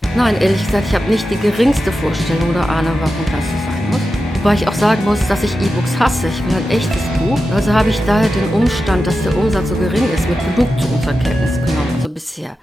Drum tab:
CC |----------------|----------------|----------------|----------------|
HH |x-x-x-x-x-x-x-x-|x-x-x-x-x-x-x-x-|x-x-x-x-x-x-x-x-|x-x-x-x-x-x-x---|
TB |----------------|----x-------x---|----x-------x---|----x-------x---|
SD |----------------|----o-------o---|----o-------o---|----o-------o-oo|
BD |o-----o-o-------|o-----o-o-----o-|------o-o-------|o-------o---o---|

CC |x---------------|----------------|----------------|
HH |--x-x-x-x-x-x-x-|x-x-x-x-x-x-x-x-|x-x-x-x-x-x-x-x-|
TB |----x-------x---|----x-------x---|----x-------x---|
SD |----o-------o---|----o-------o---|----o-------o---|
BD |o-o---o-o-------|o-o---o-o-----o-|--o---o-o-------|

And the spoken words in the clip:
Nein, ehrlich gesagt, ich habe nicht die geringste Vorstellung oder Ahnung, warum das so sein muss. Wobei ich auch sagen muss, dass ich E-Books hasse. Ich will ein echtes Buch. Also habe ich daher den Umstand, dass der Umsatz so gering ist, mit Genugtuung zur Kenntnis genommen. Also bisher.